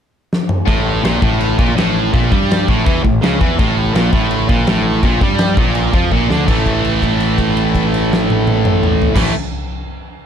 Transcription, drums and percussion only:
0.33 snare medium
0.49 mid tom medium
0.68 kick medium
0.68 china medium
1.05 snare loud
1.05 china medium
1.22 kick loud
1.40 china medium
1.59 kick loud
1.78 snare loud
1.78 china medium
2.14 kick loud
2.14 china medium
2.32 kick loud
2.51 snare loud
2.51 china medium
2.68 kick loud
2.86 kick loud
2.86 china medium
3.05 kick medium
3.23 snare loud
3.23 china medium
3.41 kick loud
3.59 kick loud
3.59 china medium
3.95 snare loud
3.95 china medium
4.13 kick loud
4.31 china medium
4.49 kick loud
4.67 snare loud
4.67 china medium
5.03 kick loud
5.03 china medium
5.21 kick loud
5.38 snare loud
5.38 china medium
5.57 kick loud
5.75 china medium
5.94 kick loud
6.12 kick medium
6.30 snare medium
6.48 kick loud
6.48 crash medium
6.66 kick medium
6.66 crash soft
6.85 crash soft
7.02 kick medium
7.02 crash soft
7.20 crash soft
7.38 kick medium
7.38 crash soft
7.57 crash soft
7.75 kick medium
7.75 crash medium
7.94 crash medium
8.13 snare loud
8.30 high tom medium
8.47 high tom medium
8.65 mid tom loud
8.83 mid tom loud
9.02 floor tom loud
9.16 kick loud
9.16 snare loud
9.16 crash loud

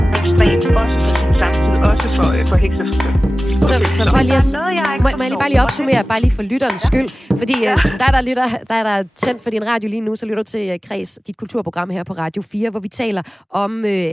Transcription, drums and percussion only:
0.00 kick medium
0.15 finger snap loud
0.15 shaker medium
0.38 kick loud
0.38 shaker soft
0.46 low bongo medium
0.61 shaker medium
0.70 kick loud
1.07 shaker medium
1.15 finger snap loud
1.30 kick loud
1.53 shaker medium
1.85 kick loud
1.85 low bongo soft
2.00 finger snap loud
2.00 shaker medium
2.23 low bongo soft
2.23 shaker soft
2.46 shaker medium
2.54 kick loud
2.92 shaker medium
3.00 finger snap loud
3.15 kick loud
3.23 low bongo soft
3.38 shaker medium
3.62 low bongo medium
3.85 finger snap loud
3.85 shaker medium
4.07 kick loud
4.07 shaker soft
4.16 low bongo medium
4.31 shaker medium
4.39 kick loud
4.77 shaker medium
4.85 finger snap loud
5.00 kick loud
5.23 shaker medium
5.54 kick loud
5.54 low bongo soft
5.69 finger snap loud
5.69 shaker medium
5.92 low bongo soft
5.92 shaker soft
6.15 shaker medium
6.23 kick loud
6.61 shaker medium
6.70 finger snap medium
6.84 kick loud
6.93 low bongo soft
7.07 shaker soft
7.31 low bongo medium
7.54 finger snap loud
7.54 shaker medium
7.76 kick loud
7.76 shaker soft
7.84 low bongo soft
7.99 shaker soft
8.08 kick loud
9.23 cross-stick medium

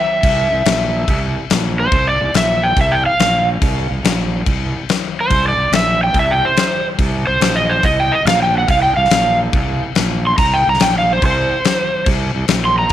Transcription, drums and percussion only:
0.23 kick loud
0.23 crash medium
0.65 snare loud
0.65 crash medium
1.08 kick loud
1.08 crash medium
1.50 snare loud
1.50 crash medium
1.92 kick loud
1.92 crash medium
2.34 snare loud
2.34 crash medium
2.77 kick loud
2.77 crash medium
3.19 snare loud
3.19 crash medium
3.62 kick loud
3.62 crash medium
4.05 snare loud
4.05 crash medium
4.46 kick loud
4.46 crash medium
4.89 snare loud
4.89 crash medium
5.31 kick loud
5.31 crash medium
5.73 snare loud
5.73 crash medium
6.14 kick loud
6.14 crash medium
6.57 snare loud
6.57 crash medium
6.99 kick loud
6.99 crash medium
7.41 snare loud
7.41 crash medium
7.83 kick loud
7.83 crash medium
8.26 snare loud
8.26 crash medium
8.68 kick loud
8.68 crash medium
9.05 snare soft
9.10 snare loud
9.10 crash medium
9.53 kick loud
9.53 crash medium
9.95 snare loud
9.95 crash medium
10.38 kick loud
10.38 crash medium
10.74 snare soft
10.80 snare loud
10.80 crash medium
11.22 kick loud
11.22 crash medium
11.64 snare loud
11.64 crash medium
12.06 kick loud
12.06 crash medium
12.48 snare loud
12.48 crash medium
12.89 crash medium

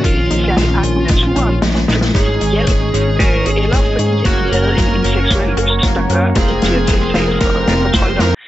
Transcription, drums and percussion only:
0.04 kick loud
0.04 closed hi-hat loud
0.31 closed hi-hat medium
0.57 snare loud
0.57 closed hi-hat loud
0.83 closed hi-hat medium
1.08 kick loud
1.08 snare medium
1.08 closed hi-hat loud
1.36 closed hi-hat medium
1.62 snare loud
1.62 closed hi-hat loud
1.74 snare soft
1.88 snare medium
1.88 closed hi-hat medium
2.01 snare medium
2.15 kick medium
2.15 snare medium
2.15 closed hi-hat loud
2.41 closed hi-hat medium
2.67 kick loud
2.67 snare soft
2.67 closed hi-hat loud
2.94 closed hi-hat medium
3.20 kick loud
3.20 snare medium
3.20 closed hi-hat loud
3.46 closed hi-hat medium
3.73 kick loud
3.73 snare medium
3.73 closed hi-hat loud
3.99 closed hi-hat medium
4.25 kick loud
4.25 snare medium
4.25 closed hi-hat medium
4.53 closed hi-hat medium
4.78 kick loud
4.78 snare medium
4.78 closed hi-hat loud
5.04 closed hi-hat medium
5.30 kick loud
5.30 snare medium
5.30 closed hi-hat loud
5.57 closed hi-hat medium
5.83 kick loud
5.83 snare medium
5.83 closed hi-hat loud
6.10 closed hi-hat medium
6.35 kick loud
6.35 snare medium
6.35 closed hi-hat medium
6.62 snare medium
6.62 closed hi-hat medium
6.87 kick loud
6.87 snare medium
6.87 closed hi-hat loud
7.14 snare medium
7.14 closed hi-hat medium
7.41 kick loud
7.41 snare medium
7.41 closed hi-hat loud
7.68 snare medium
7.68 closed hi-hat medium
7.94 kick loud
7.94 snare medium
7.94 closed hi-hat loud
8.19 snare medium
8.19 closed hi-hat medium

